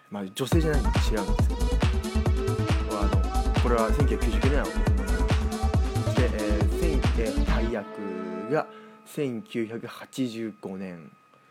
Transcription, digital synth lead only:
0.52 G4
0.85 B4
1.17 B4
1.50 B4
1.82 G4
2.04 G4
2.26 G4
2.58 E4
2.91 E4
3.24 G4
3.56 A4
3.78 C5
4.00 G4
4.32 B4
4.65 B4
4.98 B4
5.30 G4
5.52 G4
5.74 G4
6.06 E4
6.39 E4
6.72 G4
7.04 E4
7.26 D4
7.48 E4

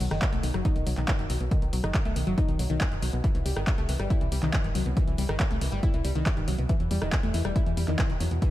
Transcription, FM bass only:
0.00 B1
0.11 F#1
0.33 B1
0.44 B1
0.54 F#1
0.76 B1
0.87 B1
0.97 B1
1.19 F#1
1.30 B1
1.40 B1
1.62 B1
1.73 B1
1.84 F#1
2.05 B1
2.16 B1
2.27 F#1
2.48 B1
2.59 B1
2.70 B1
2.91 F#1
3.02 B1
3.13 B1
3.35 C2
3.45 C2
3.56 G1
3.78 C2
3.89 C2
3.99 G1
4.21 C2
4.32 C2
4.43 C2
4.64 G1
4.75 C2
4.86 C2
5.07 C2
5.18 C2
5.29 G1
5.51 C2
5.61 C2
5.72 G1
5.94 C2
6.05 C2
6.15 C2
6.37 G1
6.48 C2
6.58 C2
6.80 E2
6.91 E2
7.02 E1
7.23 E2
7.34 E2
7.45 E1
7.66 E2
7.77 E2
7.88 E2
8.09 E1
8.20 E2
8.31 E2

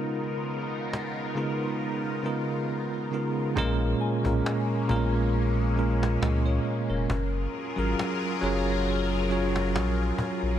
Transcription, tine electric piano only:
Already playing: C#3 G#3 B3 D#4 F4 A#4 F#5
1.35 C#3 G#3 B3 D#4 F4 A#4
2.23 C#3 G#3 B3 D#4 F4 A#4
3.11 C#3 G#3 B3 D#4 F4 A#4
3.56 A#2 G#3 C#4 F4 A#4
4.24 A#2 G#3 C#4 F4 A#4
4.88 A#2 G#3 B3 F4 A#4
4.96 C#4
5.76 A#2 G#3 C#4 F4 A#4
6.22 D#5
6.46 F4 C#5
6.90 C#4 A#4
7.76 F#3 C#4 F4 G#4 A#4
8.41 F#3 C#4 F4 G#4 C#5
9.29 F#3 C#4 F4 G#4 C#5
9.75 G#5

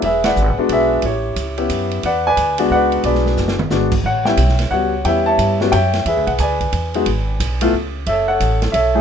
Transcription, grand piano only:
0.05 G#4 B4 E5
0.25 B4 D5 F#5
0.58 G#3 B3 D4 F#4
0.72 G#4 B4 E5
1.06 E4 G4 C#5
1.58 B3 C#4 E4 G4
2.06 B4 D5 F#5
2.27 B4 D5 G#5
2.59 G#3 B3 D4 F#4
2.72 B4 D5 F#5
3.04 G#3 B3 D4 F#4 G#4 B4 D5
3.71 G#3 B3 D4 F#4
4.06 C#5 F#5
4.26 G3 B3 C#4 E4 C#5 E5 G5
4.71 G3 B3 C#4 F#4 C#5 F#5
5.05 G3 B3 C#4 E4 C#5 E5 G5
5.26 C#5 E5 A5
5.61 G3 B3 C#4 F#4
5.72 C#5 E5 G5
6.06 G#4 B4 E5
6.27 F#5
6.40 B4 D5 G#5
6.95 G#3 B3 D#4 F#4
7.61 A3 B3 E4 F4
8.07 A4 C#5 E5
8.28 A4 C#5 F#5
8.72 A4 C#5 E5
8.95 A3 C#4 E4 G#4

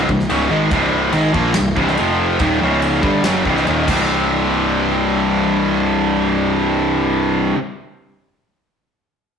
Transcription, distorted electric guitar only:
0.08 C2 G2
0.29 C#2 G#2 C#3
0.49 G#2 D#3 G#3
0.71 C2 G2 C3
1.12 G#2 D#3 G#3
1.33 A#2 F3 A#3
1.56 C2 G2
1.76 C2 G2 C3
1.98 F2 C3 F3
2.40 D#2 A#2 D#3
2.61 C#2 G#2 C#3
3.02 G2 D3 G3
3.24 F#2 C#3 F#3
3.44 C2 G2 C3
3.66 D#2 A#2 D#3
3.86 C2 G2
3.90 C3

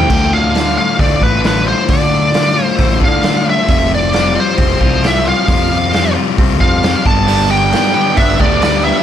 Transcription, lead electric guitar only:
Already playing: G5
0.33 F5
0.78 F5
1.00 D5
1.23 B4
1.47 B4
1.68 C5
1.90 D5
2.65 C5
3.04 F5
3.50 E5
3.95 D5
4.40 C5
5.07 E5
5.29 F5
6.61 F5
7.06 A5
7.51 G5
7.95 G5
8.17 E5
8.41 D5
8.63 D5
8.85 E5

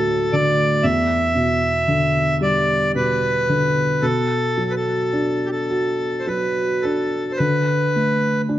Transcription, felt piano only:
Already playing: D2 A2 D3 F#3
0.33 D3
0.84 E2
1.35 B2
1.88 D3
2.41 G3
2.95 B2
3.49 D3
4.02 B2
4.57 F#3
5.13 D4
5.70 F#4
6.27 F#3
6.85 D4
7.40 D3
7.96 A3
8.49 D4

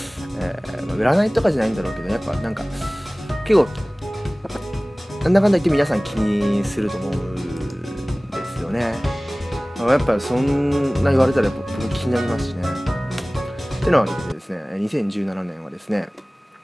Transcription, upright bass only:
Already playing: B1
0.30 B1
0.65 B1
1.01 B1
1.37 F#1
1.73 F#1
2.21 F#1
2.57 F#1
2.93 F#1
3.29 G#1
3.66 G#1
4.13 G#1
4.49 G#1
4.85 A#1
5.21 B1
5.57 B1
6.04 B1
6.40 B1
6.76 B1
7.13 B1
7.48 B1
7.96 B1
8.32 B1
8.68 B1
9.04 E2
9.40 E2
9.87 E2
10.95 F#2
11.31 F#2
11.79 F#2
12.87 B1
13.23 B1
13.70 B1

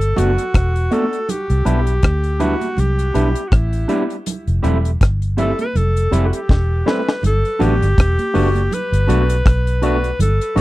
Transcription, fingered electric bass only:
Already playing: G1
0.18 F#1
0.55 E1
1.50 C2
1.66 B1
2.03 D2
2.78 C2
3.15 B1
3.52 A1
4.47 F1
4.64 E1
5.01 G1
5.75 F1
6.12 F1
6.50 E1
7.24 G1
7.61 A1
7.82 G1
7.98 E1
8.35 F#1
8.92 G1
9.09 B1
9.46 B1
10.19 G1
10.57 A1

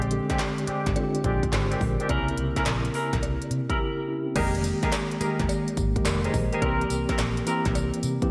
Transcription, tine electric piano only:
Already playing: D3 G#3 C4 G4
0.11 D3 G#3 C4 G4
0.96 D3 G#3 C4 F4
1.03 G4
1.53 G#4 C5
1.72 A#4 D5
2.00 G4 A#4
2.09 C#3 A#3 C4 E4
3.70 G4 A#4
3.79 E4 G4
4.08 C#4 E4
4.27 C4
4.35 D#3 G#3 A#3 G4
5.21 D#3 G#3 A#3 G4
5.96 D#3 G#3 A#3 G4
6.06 G4 A#4
6.25 G#4 C5
6.34 C5 D#5
6.53 G4 A#4
6.62 E3 A#3 C4 G4
7.46 E3 A#3 C4 G4
8.22 E3 A#3 C4 G4

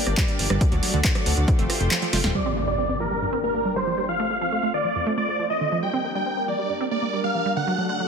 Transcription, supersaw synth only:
2.35 D5
2.67 D5
3.00 A#4
3.44 A#4
3.76 C5
4.09 F5
4.41 F5
4.74 D5
5.18 D5
5.50 D#5
5.83 G5
6.15 G5
6.48 D5
6.91 D5
7.24 F5
7.57 F#5
7.89 F#5

